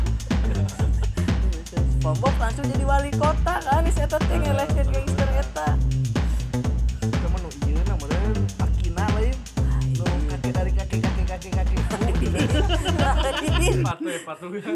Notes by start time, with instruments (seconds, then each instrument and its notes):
0.06 fm bass A1, open hi-hat
0.20 fm bass A1, closed hi-hat, shaker
0.31 fm bass A1, kick, snare, closed hi-hat, shaker
0.44 fm bass A2, shaker
0.55 fm bass G2, open hi-hat
0.69 closed hi-hat, shaker
0.79 fm bass G1, kick, closed hi-hat, shaker
0.93 shaker
1.04 open hi-hat
1.17 fm bass F2, snare, closed hi-hat, shaker
1.28 fm bass G1, kick, snare, closed hi-hat, shaker
1.42 fm bass B1, shaker
1.53 open hi-hat
1.66 closed hi-hat, shaker
1.77 fm bass C3, kick, closed hi-hat, shaker
1.91 shaker
2.01 open hi-hat
2.15 fm bass A2, closed hi-hat, shaker
2.26 kick, snare, closed hi-hat, shaker
2.40 shaker
2.50 fm bass B2, open hi-hat
2.64 fm bass B2, closed hi-hat, shaker
2.74 fm bass B1, kick, closed hi-hat, shaker
2.88 shaker
2.99 open hi-hat
3.13 fm bass A2, closed hi-hat, shaker
3.23 fm bass B1, kick, snare, closed hi-hat, shaker
3.37 fm bass E2, shaker
3.48 open hi-hat
3.61 closed hi-hat, shaker
3.72 kick, closed hi-hat, shaker
3.86 fm bass A1, snare, shaker
3.96 fm bass A1, open hi-hat
4.10 fm bass A1, closed hi-hat, shaker
4.21 fm bass A1, kick, snare, closed hi-hat, shaker
4.34 fm bass A2, shaker
4.45 fm bass G2, open hi-hat
4.59 closed hi-hat, shaker
4.69 fm bass G1, kick, closed hi-hat, shaker
4.83 shaker
4.94 open hi-hat
5.07 fm bass F2, snare, closed hi-hat, shaker
5.18 fm bass G1, kick, snare, closed hi-hat, shaker
5.32 fm bass B1, shaker
5.42 open hi-hat
5.56 closed hi-hat, shaker
5.67 fm bass C3, kick, closed hi-hat, shaker
5.80 shaker
5.91 open hi-hat
6.05 fm bass A2, closed hi-hat, shaker
6.16 kick, snare, closed hi-hat, shaker
6.29 shaker
6.40 fm bass B2, open hi-hat
6.53 fm bass B2, closed hi-hat, shaker
6.64 fm bass B1, kick, closed hi-hat, shaker
6.78 shaker
6.89 open hi-hat
7.02 fm bass A2, closed hi-hat, shaker
7.13 fm bass B1, kick, snare, closed hi-hat, shaker
7.27 fm bass E2, shaker
7.37 open hi-hat
7.51 closed hi-hat, shaker
7.62 kick, closed hi-hat, shaker
7.76 fm bass A1, snare, shaker
7.86 fm bass A1, open hi-hat
8.00 fm bass A1, closed hi-hat, shaker
8.11 fm bass A1, kick, snare, closed hi-hat, shaker
8.24 fm bass A2, shaker
8.35 fm bass G2, open hi-hat
8.49 closed hi-hat, shaker
8.59 fm bass G1, kick, closed hi-hat, shaker
8.73 shaker
8.84 open hi-hat
8.98 fm bass F2, snare, closed hi-hat, shaker
9.08 fm bass G1, kick, snare, closed hi-hat, shaker
9.22 fm bass B1, shaker
9.33 open hi-hat
9.46 closed hi-hat, shaker
9.57 fm bass C3, kick, closed hi-hat, shaker
9.71 shaker
9.81 open hi-hat
9.95 fm bass A2, closed hi-hat, shaker
10.06 kick, snare, closed hi-hat, shaker
10.20 shaker
10.30 fm bass B2, open hi-hat
10.44 fm bass B2, closed hi-hat, shaker
10.55 fm bass B1, kick, closed hi-hat, shaker
10.68 shaker
10.79 open hi-hat
10.93 fm bass A2, closed hi-hat, shaker
11.04 fm bass B1, kick, snare, closed hi-hat, shaker
11.17 fm bass E2, shaker
11.28 open hi-hat
11.42 closed hi-hat, shaker
11.52 kick, closed hi-hat, shaker
11.66 fm bass A1, snare, shaker
11.77 fm bass A1, snare, open hi-hat
11.90 snare, closed hi-hat, shaker
12.01 kick, snare, open hi-hat, shaker
12.15 fm bass E2, snare, shaker
12.26 fm bass E2, open hi-hat
12.39 fm bass A2, snare, closed hi-hat, shaker
12.50 fm bass G1, kick, closed hi-hat, crash, shaker
12.64 shaker
12.74 open hi-hat
12.88 fm bass F2, snare, closed hi-hat, shaker
12.99 fm bass G1, kick, snare, closed hi-hat, shaker
13.12 fm bass B1, shaker
13.23 open hi-hat
13.37 closed hi-hat, shaker
13.48 fm bass C3, kick, closed hi-hat, shaker
13.61 shaker
13.72 open hi-hat
13.85 fm bass A2, closed hi-hat, shaker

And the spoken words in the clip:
Bisa SpongeBob langsung jadi wali kota kan Is eta teh ngelehkeun wali gangster eta. Eta mah nu ieu na meureun Akina lain. Nu kakek dari kakek kakek kakek kakekku. Lain. Patuh ya patuh.